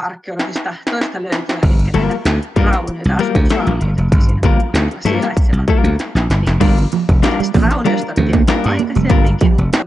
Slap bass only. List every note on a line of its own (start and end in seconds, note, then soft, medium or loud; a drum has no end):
1.63 1.87 G1 medium
1.95 2.07 G1 medium
2.25 2.38 D2 medium
2.56 2.69 G2 medium
2.88 muted slap bass stroke soft
3.05 3.16 C2 medium
3.35 3.47 D2 medium
3.67 3.78 A#1 medium
3.81 3.94 G1 medium
3.98 4.09 F1 medium
4.12 4.36 G1 medium
4.43 4.56 G1 loud
4.74 4.87 D2 medium
5.05 5.18 G2 medium
5.37 muted slap bass stroke soft
5.53 5.64 C2 medium
5.84 5.95 D2 medium
6.15 6.26 A#1 medium
6.30 6.42 G1 medium
6.46 6.58 F1 medium
6.61 6.85 G1 medium
7.09 7.20 F1 medium
7.40 muted slap bass stroke soft
7.55 7.67 A#1 medium
8.17 8.41 D2 medium
8.66 8.76 G2 loud
8.96 9.10 F1 medium
9.10 9.34 G1 loud
9.58 9.69 F1 medium